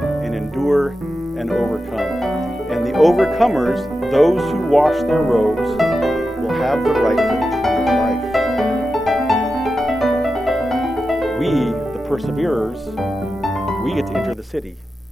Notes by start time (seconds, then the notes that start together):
0.02 D3 D4 D5
0.52 F#3
1.01 E3
1.50 G3 B4 D5
1.63 B3
1.74 D4
1.87 G4
1.98 D4 C5 E5
2.10 B3
2.22 F#3 D5 F#5
2.34 C4
2.47 D4
2.59 A4
2.70 D4 B4 D5
2.82 C4
2.94 G3 D5 G5
3.06 B3
3.19 D4 B4 E5
3.31 G4
3.42 D4
3.54 B3
3.66 G3 B4 D5
3.78 D4
3.90 B3
4.02 G4 C5
4.14 D4 B4 D5
4.26 B3
4.37 E3 G4 B4
4.50 B3
4.62 E4
4.74 G4
4.86 E4 B4 D5
4.99 B3
5.09 D#3 B4 D#5
5.21 A3
5.33 B3
5.45 F#4
5.57 B3 G4 B4
5.69 A3
5.79 E3 E5
5.92 B3 D5
6.02 E4 G4 C5
6.15 G4
6.27 E4
6.37 B3
6.49 E3 B4
6.60 E4 C5
6.72 B3 B4
6.84 G4 A4
6.95 E4 G4 B4
7.07 B3
7.18 A3 E5
7.29 C4 F#5
7.42 E4 A5
7.52 G4 G5
7.64 E4 D5 F#5
7.77 C4
7.87 B3 D5 G5
7.99 B3
8.11 D4
8.23 G4
8.34 D4 C5 E5
8.47 B3
8.58 A3 D5 F#5
8.70 C4
8.81 D4
8.94 A4 A5
9.06 D4 E5 G5
9.18 C4
9.30 A3 F#5 A5
9.42 D4
9.54 C4
9.65 A4 G5
9.77 D4 F#5
9.88 C4 E5
10.01 B3 B4 D5
10.13 B3
10.24 D4 E5
10.35 G4 F#5
10.47 D4 C5 E5
10.60 B3
10.71 C4 F#5
10.83 E4 G5
10.97 A4 F#5
11.09 E4 E5
11.22 A4 C5
11.35 E4
11.47 D3 D4 A4
11.59 A3
11.72 D4
11.85 G4
11.97 D4
12.11 A3
12.23 D3
12.36 A3
12.48 D4
12.61 F#4
12.74 D4
12.87 A3
12.97 G2 D4 B4 G5
13.22 G3
13.43 G2 A5
13.56 C6
13.68 G3 B5
13.92 G2
14.15 G3 E5